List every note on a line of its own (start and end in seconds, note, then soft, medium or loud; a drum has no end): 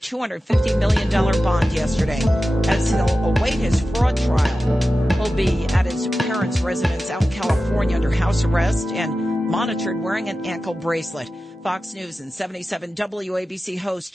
0.50 1.61 A1 medium
0.50 1.13 A3 medium
0.50 4.01 A3 medium
0.50 1.15 G4 medium
0.50 0.76 C5 medium
0.50 kick loud
0.55 1.18 B4 medium
0.55 1.19 C5 medium
0.64 5.43 E4 medium
0.68 4.01 C4 medium
0.68 closed hi-hat soft
0.89 4.02 G5 medium
0.89 kick loud
0.89 closed hi-hat medium
0.96 cross-stick loud
1.11 2.22 A3 medium
1.11 closed hi-hat soft
1.17 2.24 G4 medium
1.17 1.30 G4 medium
1.17 2.26 B4 medium
1.17 low bongo soft
1.22 2.27 C5 medium
1.33 1.56 C5 medium
1.33 closed hi-hat medium
1.62 1.82 G1 medium
1.62 kick loud
1.62 cross-stick loud
1.62 low bongo medium
1.77 closed hi-hat medium
1.83 2.26 E1 loud
1.98 kick medium
1.98 closed hi-hat soft
1.98 low bongo medium
2.21 2.87 A3 medium
2.21 closed hi-hat medium
2.26 3.35 A1 medium
2.26 2.89 G4 medium
2.26 2.91 B4 medium
2.26 2.71 E5 medium
2.26 kick loud
2.31 2.93 C5 medium
2.42 closed hi-hat soft
2.64 closed hi-hat medium
2.72 cross-stick loud
2.86 3.97 A3 medium
2.86 closed hi-hat soft
2.91 3.99 G4 medium
2.91 4.00 B4 medium
2.91 3.29 G5 medium
2.91 low bongo soft
2.96 4.01 C5 medium
3.07 kick medium
3.07 closed hi-hat medium
3.36 4.00 E1 medium
3.36 kick loud
3.36 cross-stick loud
3.51 closed hi-hat medium
3.72 kick loud
3.72 closed hi-hat soft
3.72 low bongo medium
3.95 4.61 B3 medium
3.95 closed hi-hat medium
4.00 5.09 B1 loud
4.00 5.76 A3 medium
4.00 7.50 B3 medium
4.00 5.76 A4 medium
4.00 4.65 A4 medium
4.00 kick loud
4.05 4.67 D5 medium
4.11 7.49 D5 medium
4.16 7.49 F#4 medium
4.16 closed hi-hat soft
4.20 7.49 A4 medium
4.37 kick loud
4.37 closed hi-hat medium
4.45 7.50 B5 medium
4.45 cross-stick loud
4.60 5.71 B3 medium
4.60 closed hi-hat soft
4.66 5.73 A4 medium
4.66 5.75 D5 medium
4.66 low bongo soft
4.81 closed hi-hat medium
5.10 5.31 A1 medium
5.10 kick loud
5.10 cross-stick loud
5.10 low bongo medium
5.25 closed hi-hat medium
5.32 5.74 F#1 loud
5.46 kick medium
5.46 closed hi-hat soft
5.46 low bongo medium
5.69 closed hi-hat medium
5.75 kick loud
5.90 closed hi-hat soft
6.13 closed hi-hat medium
6.20 cross-stick loud
6.34 closed hi-hat soft
6.41 low bongo soft
6.55 kick medium
6.55 closed hi-hat medium
6.84 kick loud
6.84 cross-stick loud
7.00 closed hi-hat medium
7.20 kick loud
7.20 closed hi-hat soft
7.20 low bongo medium
7.43 11.99 A3 medium
7.43 closed hi-hat medium
7.47 8.76 A1 medium
7.47 11.74 A3 medium
7.47 12.03 G4 medium
7.47 12.07 B4 medium
7.47 kick loud
7.47 snare loud
7.47 open hi-hat medium
7.55 12.11 C5 medium
7.60 11.74 E4 medium
7.67 11.74 C4 medium
7.67 11.74 B5 medium
7.78 11.74 G5 medium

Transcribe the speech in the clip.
$250 million bond yesterday as he'll await his fraud trial. He'll be at his parents' residence out in California under house arrest and monitored wearing an ankle bracelet. Fox News and 77 WABC host